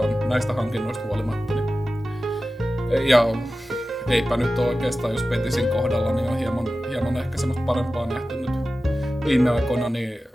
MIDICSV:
0, 0, Header, 1, 6, 480
1, 0, Start_track
1, 0, Tempo, 735294
1, 15, Time_signature, 4, 2, 24, 8
1, 6452, End_track
2, 0, Start_track
2, 0, Title_t, "Nylon-string guitar"
2, 0, Program_c, 0, 24
2, 0, Note_on_c, 0, 72, 87
2, 1189, Note_off_c, 0, 72, 0
2, 2424, Note_on_c, 0, 70, 77
2, 2487, Note_off_c, 0, 70, 0
2, 2665, Note_on_c, 0, 68, 70
2, 2893, Note_off_c, 0, 68, 0
2, 2901, Note_on_c, 0, 68, 77
2, 3607, Note_off_c, 0, 68, 0
2, 3609, Note_on_c, 0, 72, 92
2, 5024, Note_off_c, 0, 72, 0
2, 6038, Note_on_c, 0, 70, 80
2, 6272, Note_off_c, 0, 70, 0
2, 6276, Note_on_c, 0, 68, 82
2, 6452, Note_off_c, 0, 68, 0
2, 6452, End_track
3, 0, Start_track
3, 0, Title_t, "Ukulele"
3, 0, Program_c, 1, 24
3, 0, Note_on_c, 1, 63, 54
3, 0, Note_on_c, 1, 68, 39
3, 0, Note_on_c, 1, 75, 50
3, 14, Note_off_c, 1, 68, 0
3, 14, Note_on_c, 1, 68, 65
3, 133, Note_off_c, 1, 63, 0
3, 135, Note_on_c, 1, 63, 53
3, 252, Note_off_c, 1, 63, 0
3, 259, Note_on_c, 1, 63, 57
3, 387, Note_on_c, 1, 66, 51
3, 493, Note_off_c, 1, 68, 0
3, 500, Note_on_c, 1, 68, 69
3, 615, Note_off_c, 1, 75, 0
3, 618, Note_on_c, 1, 72, 53
3, 734, Note_off_c, 1, 63, 0
3, 742, Note_on_c, 1, 63, 54
3, 853, Note_off_c, 1, 66, 0
3, 861, Note_on_c, 1, 66, 52
3, 970, Note_off_c, 1, 68, 0
3, 978, Note_on_c, 1, 68, 68
3, 1087, Note_off_c, 1, 63, 0
3, 1094, Note_on_c, 1, 63, 52
3, 1208, Note_off_c, 1, 63, 0
3, 1216, Note_on_c, 1, 63, 57
3, 1327, Note_off_c, 1, 66, 0
3, 1335, Note_on_c, 1, 66, 49
3, 1446, Note_off_c, 1, 68, 0
3, 1454, Note_on_c, 1, 68, 67
3, 1575, Note_off_c, 1, 68, 0
3, 1578, Note_off_c, 1, 72, 0
3, 1578, Note_on_c, 1, 72, 57
3, 1696, Note_on_c, 1, 70, 74
3, 1741, Note_off_c, 1, 66, 0
3, 1742, Note_off_c, 1, 63, 0
3, 1815, Note_on_c, 1, 65, 55
3, 1930, Note_off_c, 1, 70, 0
3, 1938, Note_on_c, 1, 70, 70
3, 1957, Note_off_c, 1, 72, 0
3, 2053, Note_on_c, 1, 61, 51
3, 2170, Note_off_c, 1, 61, 0
3, 2178, Note_on_c, 1, 61, 58
3, 2296, Note_off_c, 1, 61, 0
3, 2299, Note_off_c, 1, 65, 0
3, 2299, Note_on_c, 1, 65, 51
3, 2408, Note_off_c, 1, 70, 0
3, 2416, Note_on_c, 1, 70, 64
3, 2538, Note_on_c, 1, 72, 53
3, 2657, Note_off_c, 1, 65, 0
3, 2659, Note_on_c, 1, 61, 55
3, 2777, Note_off_c, 1, 61, 0
3, 2780, Note_on_c, 1, 65, 55
3, 2886, Note_off_c, 1, 70, 0
3, 2894, Note_on_c, 1, 70, 77
3, 3015, Note_off_c, 1, 65, 0
3, 3018, Note_on_c, 1, 61, 58
3, 3124, Note_off_c, 1, 61, 0
3, 3132, Note_on_c, 1, 61, 61
3, 3253, Note_off_c, 1, 61, 0
3, 3255, Note_on_c, 1, 65, 49
3, 3364, Note_off_c, 1, 70, 0
3, 3372, Note_on_c, 1, 70, 65
3, 3491, Note_off_c, 1, 72, 0
3, 3493, Note_on_c, 1, 72, 55
3, 3610, Note_off_c, 1, 65, 0
3, 3613, Note_on_c, 1, 61, 58
3, 3730, Note_off_c, 1, 61, 0
3, 3732, Note_on_c, 1, 65, 57
3, 3851, Note_off_c, 1, 70, 0
3, 3854, Note_on_c, 1, 68, 73
3, 3968, Note_off_c, 1, 65, 0
3, 3971, Note_on_c, 1, 60, 47
3, 4089, Note_off_c, 1, 60, 0
3, 4097, Note_on_c, 1, 60, 59
3, 4218, Note_on_c, 1, 65, 53
3, 4344, Note_off_c, 1, 65, 0
3, 4347, Note_off_c, 1, 68, 0
3, 4347, Note_on_c, 1, 68, 70
3, 4461, Note_off_c, 1, 72, 0
3, 4461, Note_on_c, 1, 72, 54
3, 4569, Note_off_c, 1, 60, 0
3, 4577, Note_on_c, 1, 60, 53
3, 4697, Note_off_c, 1, 60, 0
3, 4700, Note_on_c, 1, 65, 47
3, 4816, Note_off_c, 1, 68, 0
3, 4819, Note_on_c, 1, 68, 67
3, 4935, Note_off_c, 1, 65, 0
3, 4937, Note_on_c, 1, 60, 56
3, 5046, Note_off_c, 1, 60, 0
3, 5054, Note_on_c, 1, 60, 58
3, 5178, Note_off_c, 1, 60, 0
3, 5180, Note_on_c, 1, 65, 46
3, 5287, Note_off_c, 1, 72, 0
3, 5289, Note_off_c, 1, 68, 0
3, 5289, Note_on_c, 1, 68, 68
3, 5413, Note_off_c, 1, 68, 0
3, 5415, Note_on_c, 1, 72, 50
3, 5526, Note_off_c, 1, 65, 0
3, 5529, Note_on_c, 1, 60, 57
3, 5646, Note_off_c, 1, 60, 0
3, 5649, Note_on_c, 1, 65, 53
3, 5775, Note_on_c, 1, 73, 65
3, 5818, Note_off_c, 1, 65, 0
3, 5821, Note_off_c, 1, 72, 0
3, 5893, Note_on_c, 1, 63, 49
3, 6014, Note_off_c, 1, 63, 0
3, 6016, Note_on_c, 1, 63, 64
3, 6132, Note_on_c, 1, 68, 47
3, 6243, Note_off_c, 1, 73, 0
3, 6250, Note_on_c, 1, 73, 60
3, 6371, Note_off_c, 1, 73, 0
3, 6374, Note_on_c, 1, 75, 51
3, 6452, Note_off_c, 1, 63, 0
3, 6452, Note_off_c, 1, 68, 0
3, 6452, Note_off_c, 1, 75, 0
3, 6452, End_track
4, 0, Start_track
4, 0, Title_t, "Felt piano"
4, 0, Program_c, 2, 0
4, 5771, Note_on_c, 2, 56, 73
4, 5779, Note_on_c, 2, 63, 73
4, 5784, Note_on_c, 2, 73, 85
4, 5886, Control_c, 2, 64, 127
4, 6452, Note_off_c, 2, 56, 0
4, 6452, Note_off_c, 2, 63, 0
4, 6452, Note_off_c, 2, 73, 0
4, 6452, End_track
5, 0, Start_track
5, 0, Title_t, "Fingered electric bass"
5, 0, Program_c, 3, 33
5, 10, Note_on_c, 3, 32, 92
5, 705, Note_off_c, 3, 32, 0
5, 727, Note_on_c, 3, 32, 81
5, 950, Note_off_c, 3, 32, 0
5, 969, Note_on_c, 3, 32, 99
5, 1664, Note_off_c, 3, 32, 0
5, 1693, Note_on_c, 3, 34, 88
5, 2625, Note_off_c, 3, 34, 0
5, 2650, Note_on_c, 3, 34, 84
5, 2871, Note_off_c, 3, 34, 0
5, 2886, Note_on_c, 3, 34, 92
5, 3342, Note_off_c, 3, 34, 0
5, 3371, Note_on_c, 3, 34, 83
5, 3592, Note_off_c, 3, 34, 0
5, 3606, Note_on_c, 3, 30, 78
5, 3829, Note_off_c, 3, 30, 0
5, 3847, Note_on_c, 3, 29, 83
5, 4543, Note_off_c, 3, 29, 0
5, 4574, Note_on_c, 3, 29, 72
5, 4794, Note_off_c, 3, 29, 0
5, 4809, Note_on_c, 3, 29, 93
5, 5504, Note_off_c, 3, 29, 0
5, 5528, Note_on_c, 3, 36, 70
5, 5751, Note_off_c, 3, 36, 0
5, 5770, Note_on_c, 3, 37, 93
5, 6452, Note_off_c, 3, 37, 0
5, 6452, End_track
6, 0, Start_track
6, 0, Title_t, "Drums"
6, 5772, Note_on_c, 9, 36, 100
6, 5837, Note_off_c, 9, 36, 0
6, 6251, Note_on_c, 9, 36, 100
6, 6316, Note_off_c, 9, 36, 0
6, 6452, End_track
0, 0, End_of_file